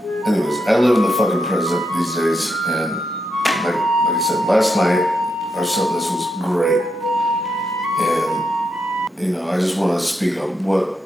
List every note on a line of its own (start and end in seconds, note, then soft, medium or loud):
0.02 0.22 G#4 medium
0.22 0.28 A#5 medium
0.44 0.87 B5 medium
0.86 1.25 C#6 medium
1.26 1.68 D#6 medium
1.66 1.87 B5 medium
1.88 2.06 C#6 medium
2.07 2.47 D#6 medium
2.49 2.89 F6 medium
2.89 3.30 D#6 medium
3.30 3.53 C#6 medium
3.51 3.71 B5 medium
3.71 4.12 A#5 medium
4.13 6.28 A#5 medium
6.58 6.79 B4 medium
6.79 6.85 G#5 medium
7.01 7.41 A#5 medium
7.42 7.85 B5 medium
7.83 8.25 C#6 medium
8.27 8.67 A#5 medium
8.70 9.07 B5 medium